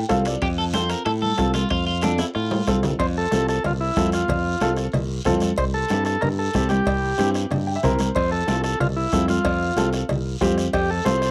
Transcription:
0.09 C2 C4 F4 A4 F5, bombo low, bombo rim, high conga, high timbale, low timbale, short guiro
0.25 D5, bombo rim, high timbale, short guiro
0.42 F2 G4, bombo low, bombo rim, high timbale, long guiro
0.58 A4, high conga
0.74 C4 F4 A4 C5, bombo rim, high conga, high timbale, short guiro
0.90 A#4, bombo rim, high timbale, short guiro
1.05 A2 A4, bombo rim, high conga, high timbale, long guiro
1.22 A4, high conga
1.38 C2 C4 F4 A4, bombo low, bombo rim, high conga, high timbale, short guiro
1.54 F4, bombo rim, high conga, high timbale, short guiro
1.69 F2 F4, bombo low, bombo rim, high timbale, long guiro
1.87 F4, high conga
2.02 C4 D4 F4 A4, bombo rim, high conga, high timbale, short guiro
2.18 E4, bombo rim, high timbale, short guiro
2.34 A2 F4, bombo rim, high conga, long guiro
2.51 high conga, low timbale
2.67 C2 C4 F4 A4, bombo low, bombo rim, high conga, low timbale, short guiro
2.83 bombo rim, low conga, low timbale, short guiro
2.99 F2 C5, bombo low, bombo rim, cowbell, long guiro
3.16 A4, high conga
3.31 C2 C4 F4 A4, bombo rim, high conga, short guiro
3.48 A4, bombo rim, short guiro
3.64 C2 F4, bombo rim, cowbell, high conga, low conga, long guiro
3.81 E4
3.96 F2 C4 F4 A4, bombo low, bombo rim, high conga, low timbale, short guiro
4.12 F4, bombo rim, short guiro
4.28 F2, bombo low, bombo rim, cowbell, low conga, long guiro
4.45 high conga
4.60 C2 C4 F4 A4, bombo rim, high conga, short guiro
4.77 bombo rim, short guiro
4.92 C2, bombo rim, cowbell, high conga, low conga, long guiro
5.25 F2 C4 F4 A4, bombo low, bombo rim, high conga, low conga, low timbale, short guiro
5.40 bombo rim, high conga, short guiro
5.56 C2 C5, bombo low, bombo rim, cowbell, long guiro
5.74 A4, high conga
5.88 G2 C4 E4 G4, bombo rim, high conga, short guiro
6.05 A4, bombo rim, short guiro
6.21 G2 A#4, bombo rim, cowbell, high conga, low conga, long guiro
6.39 A4
6.53 C2 C4 E4 G4, bombo low, bombo rim, high conga, short guiro
6.69 G4, bombo rim, high conga, short guiro
6.86 C2, bombo low, bombo rim, cowbell, long guiro
7.03 high conga
7.18 G2 C4 E4 G4, bombo rim, high conga, short guiro
7.34 bombo rim, short guiro
7.51 G2, bombo rim, cowbell, high conga, low conga, long guiro
7.67 G5
7.76 E5
7.83 C2 C4 E4 A#4 C5, bombo low, bombo rim, high conga, low conga, low timbale, short guiro
7.99 bombo rim, high conga, short guiro
8.15 F2 C5, bombo low, bombo rim, cowbell, long guiro
8.31 A4, high conga
8.47 C2 C4 F4 A4, bombo rim, high conga, short guiro
8.64 A4, bombo rim, short guiro
8.80 C2 F4, bombo rim, cowbell, high conga, low conga, long guiro
8.96 E4
9.12 F2 C4 F4 A4, bombo low, bombo rim, high conga, short guiro
9.28 F4, bombo rim, high conga, short guiro
9.45 F2, bombo low, bombo rim, cowbell, long guiro
9.62 high conga
9.76 C2 C4 F4 A4, bombo rim, high conga, short guiro
9.93 bombo rim, short guiro
10.09 C2, bombo rim, cowbell, high conga, low conga, long guiro
10.41 F2 C4 F4 G4, bombo low, bombo rim, high conga, low timbale, short guiro
10.58 bombo rim, short guiro
10.73 F2 G4, bombo low, bombo rim, cowbell, long guiro
10.90 A4, high conga
11.04 C2 C4 F4 A4 C5, bombo rim, high conga, short guiro
11.22 bombo rim, short guiro

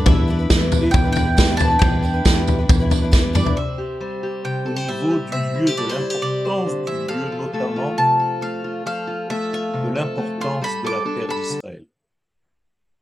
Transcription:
0.06 E2 E3 G3 D4 E4 B4 E5, kick, floor tom, tambourine
0.28 G3 D4 E4 B4
0.39 D4 E4 B4
0.50 E2 E3 G3 D4 E4 B4, kick, snare, tambourine
0.72 floor tom, tambourine
0.82 D4 E4 B4
0.91 E2 G5, kick, floor tom, tambourine
1.04 D4 E4 B4
1.12 G3 D4 G5, floor tom, tambourine
1.17 E4 B4
1.25 D4 E4 B4
1.37 E3 G3 D4 E4 B4, kick, snare, tambourine
1.57 G3 D4 E4 A5, floor tom, tambourine
1.61 B4
1.70 D4 E4 B4
1.79 E2 E3 G3 D4 E4 B4 G5, kick, floor tom, tambourine
2.02 G3 D4 E4 B4, tambourine
2.14 D4 E4 B4
2.25 E2 E3 G3 D4 E4 B4, kick, snare, tambourine
2.47 floor tom, tambourine
2.58 D4 E4 B4
2.69 E2, kick, floor tom, tambourine
2.80 D4 E4 B4
2.90 G3 D4 E4 B4, floor tom, tambourine
3.02 D4 E4 B4
3.11 E3 G3 D4 E4 B4, kick, snare, tambourine
3.33 G3 D4 E4 B4 D5, mid tom, tambourine
3.44 D4 E4 B4, floor tom
3.56 C3 C5 E5
3.78 G4
4.00 G3 C5
4.23 G4
4.44 C3 G5
4.66 A4
4.76 C5
4.88 G3 E5
5.11 G4
5.32 C3 C5 E5
5.54 E4
5.67 G4
5.77 G3 A4 D5
5.89 C5
5.99 E4
6.10 G4
6.22 C3 D5
6.45 C5
6.66 D3
6.87 E3 E5
7.08 F3 A4 F5
7.32 F4
7.53 A3 A4
7.76 F4
7.98 C3 A5
8.19 A4
8.41 A3 F5
8.64 F4
8.86 F3 A4 F5
9.07 F4
9.30 A3 A4 E5
9.53 F4 E5
9.73 C3
9.95 A4
10.18 A3
10.40 F4 C6
10.62 G3 A4 B5
10.84 A4 D6
11.05 D4 A4
11.29 A4 B5
11.50 D3

